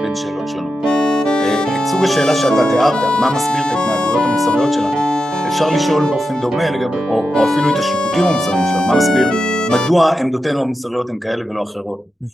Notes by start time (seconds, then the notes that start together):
Already playing: D3
0.39 A3
0.83 A3 D4 F#4
1.24 D4 G4
1.64 C#3 A4
2.08 C#4 D5
2.49 A3 E4 C#5
2.91 A3 B4
3.32 D3 A4
3.73 F#3 C#5
4.13 F#3 D4 B4
4.53 D4 A4
4.92 D3 A4
5.32 F#3
5.72 F#3 D4
6.12 D4
6.52 G2
6.93 D3
7.34 G3 D4 B4
7.74 G3 C#5
8.13 F#2 D5
8.52 F#3 G5
8.92 A3 D4 F#5
9.31 A3 E5
9.69 G2 D5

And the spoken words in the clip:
בין שאלות שונות. אה, את סוג השאלה שאתה תיארת, מה מסביר את ההתנהגויות המוסריות שלנו, אפשר לשאול באופן דומה, לגבי, או, או אפילו את השיפוטים המוסריים שלנו, מה מסביר, מדוע עמדותינו המוסריות הן כאלה ולא אחרות.